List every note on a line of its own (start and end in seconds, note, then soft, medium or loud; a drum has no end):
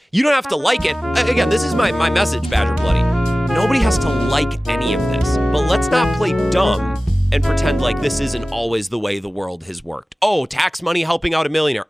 0.44 0.50 C#4 medium
0.59 0.68 D4 soft
0.67 1.01 D#4 medium
0.79 1.80 D#2 medium
0.79 open hi-hat soft
1.02 1.38 C#3 medium
1.02 1.37 F4 medium
1.15 closed hi-hat soft
1.35 1.72 D#3 medium
1.35 1.48 F3 medium
1.35 1.48 A#3 medium
1.35 1.49 D#4 medium
1.35 1.74 F#4 medium
1.35 1.49 G#4 medium
1.35 1.49 C#5 medium
1.35 open hi-hat soft
1.51 closed hi-hat soft
1.71 1.85 C#3 medium
1.71 1.83 F3 medium
1.71 1.84 A#3 medium
1.71 1.84 D#4 medium
1.71 1.85 F4 medium
1.71 1.84 G#4 medium
1.71 1.84 C#5 medium
1.71 open hi-hat soft
1.84 2.51 D#2 medium
1.84 2.38 A#2 medium
1.84 2.38 D#4 medium
1.84 open hi-hat soft
2.20 open hi-hat soft
2.43 snare soft
2.54 2.87 D2 medium
2.54 2.78 A#2 medium
2.54 2.78 C#4 medium
2.54 closed hi-hat soft
2.77 3.15 A#2 medium
2.77 3.14 D#4 medium
2.77 kick medium
2.77 ride medium
2.89 3.77 A#1 medium
3.13 3.47 C#3 medium
3.13 3.47 F4 medium
3.25 closed hi-hat medium
3.47 3.80 F3 medium
3.47 3.80 G#4 medium
3.47 open hi-hat soft
3.61 closed hi-hat soft
3.81 3.94 C#2 medium
3.81 3.98 D#3 medium
3.81 4.26 F3 medium
3.81 4.27 A#3 medium
3.81 4.27 D#4 medium
3.81 3.97 F#4 medium
3.81 4.27 G#4 medium
3.81 4.27 C#5 medium
3.81 open hi-hat soft
3.94 4.95 G#1 medium
3.94 4.52 C#3 medium
3.94 4.52 F4 medium
3.94 open hi-hat soft
4.07 snare soft
4.19 snare soft
4.30 closed hi-hat medium
4.65 4.88 A#2 medium
4.65 4.90 D#4 medium
4.65 closed hi-hat soft
4.85 5.23 C#3 medium
4.85 5.31 F#3 medium
4.85 5.31 B3 medium
4.85 5.31 E4 medium
4.85 5.24 E4 medium
4.85 5.31 A4 medium
4.85 5.31 C#5 medium
4.85 open hi-hat soft
4.98 5.86 B1 medium
4.98 open hi-hat soft
5.21 5.58 C#3 medium
5.21 5.59 F#4 medium
5.21 kick medium
5.21 ride medium
5.33 5.53 G#3 medium
5.33 5.53 C#4 medium
5.33 5.53 F#4 soft
5.33 5.53 B4 medium
5.33 5.53 D#5 medium
5.57 5.69 E3 medium
5.57 5.70 G#4 medium
5.69 5.89 C#3 medium
5.69 5.90 F#4 medium
5.69 closed hi-hat medium
5.89 6.15 E3 medium
5.89 muted upright bass stroke soft
5.89 open hi-hat soft
5.95 6.18 G#4 loud
6.03 7.03 B1 medium
6.03 open hi-hat soft
6.15 6.27 E3 medium
6.15 6.29 G#4 medium
6.26 6.60 F#3 medium
6.26 6.61 A4 medium
6.37 6.57 G#3 medium
6.37 6.57 C#4 medium
6.37 6.57 F#4 medium
6.37 6.58 B4 medium
6.37 6.57 D#5 medium
6.37 open hi-hat soft
6.62 6.73 G#3 medium
6.62 6.74 B4 medium
6.74 6.94 A2 medium
6.74 6.95 C#4 medium
6.74 closed hi-hat soft
6.95 open hi-hat soft
7.07 7.95 F#1 medium
7.07 open hi-hat soft
7.43 7.78 C#3 medium
7.43 7.80 E4 medium
7.43 closed hi-hat medium
7.64 7.97 F#3 medium
7.64 7.97 B3 medium
7.64 7.97 E4 medium
7.64 7.97 A4 medium
7.64 7.97 C#5 medium
7.64 open hi-hat soft
7.78 8.00 C#3 medium
7.78 8.04 F#4 medium
7.78 closed hi-hat soft
7.98 8.11 A1 medium
7.98 8.82 C#3 medium
7.98 8.44 G#3 medium
7.98 8.44 C#4 soft
7.98 8.44 F#4 medium
7.98 8.44 B4 soft
7.98 8.45 D#5 medium
7.98 open hi-hat soft
8.02 8.84 E4 medium
8.12 9.13 E1 medium
8.12 open hi-hat soft
8.35 snare soft
8.48 closed hi-hat soft
8.69 9.02 E3 medium
8.69 9.02 A3 medium
8.69 9.02 D#4 soft
8.69 9.02 G#4 medium
8.69 9.02 B4 medium
8.69 snare soft
8.83 open hi-hat soft
9.04 9.17 F#3 medium
9.04 9.17 B3 medium
9.04 9.17 E4 medium
9.04 9.17 A4 medium
9.04 9.17 C#5 medium